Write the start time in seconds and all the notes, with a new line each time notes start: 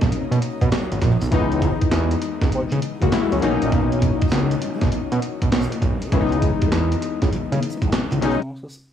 Already playing: F#3 A#3 C#4 D#4
0.01 B1, kick, snare, closed hi-hat
0.12 closed hi-hat
0.31 B2, closed hi-hat
0.42 closed hi-hat
0.62 B2, kick, closed hi-hat
0.72 snare, clap, closed hi-hat
0.92 G#1, closed hi-hat
1.02 A#1, kick, snare, closed hi-hat
1.22 B1, closed hi-hat
1.31 C#2 E3 G#3 B3 D#4, kick, closed hi-hat
1.52 closed hi-hat
1.62 kick, closed hi-hat
1.82 kick, closed hi-hat
1.92 E2, snare, clap, closed hi-hat
2.11 closed hi-hat
2.22 closed hi-hat
2.42 C#2, kick, snare, closed hi-hat
2.52 C#3, closed hi-hat
2.72 C#3, closed hi-hat
2.82 closed hi-hat
3.02 C#2 A#3 F#4, kick, closed hi-hat
3.12 G#3 E4, snare, clap, closed hi-hat
3.32 C#2 E3 C#4, closed hi-hat
3.41 B1 F#3 A#3 C#4 D#4, closed hi-hat
3.62 A#1, closed hi-hat
3.72 B1, kick, closed hi-hat
3.92 closed hi-hat
4.02 kick, closed hi-hat
4.22 kick, closed hi-hat
4.32 C#2, snare, clap, closed hi-hat
4.51 closed hi-hat
4.62 closed hi-hat
4.81 B1, kick, snare, closed hi-hat
4.92 B2, closed hi-hat
5.12 B2, closed hi-hat
5.22 closed hi-hat
5.42 B1, kick, closed hi-hat
5.52 B1, snare, clap, closed hi-hat
5.72 closed hi-hat
5.82 B1, kick, closed hi-hat
6.02 closed hi-hat
6.12 C#2 E3 G#3 B3 C#4, kick, closed hi-hat
6.21 D#4
6.32 closed hi-hat
6.42 kick, closed hi-hat
6.62 kick, closed hi-hat
6.72 E2, snare, clap, closed hi-hat
6.92 closed hi-hat
7.02 closed hi-hat
7.22 C#2, kick, snare, closed hi-hat
7.32 C#3, closed hi-hat
7.52 C#3, closed hi-hat
7.62 closed hi-hat
7.82 C#2, kick, closed hi-hat
7.92 snare, clap, closed hi-hat
8.12 C#2, closed hi-hat
8.21 B1 F#3 G#3 C#4 D#4, closed hi-hat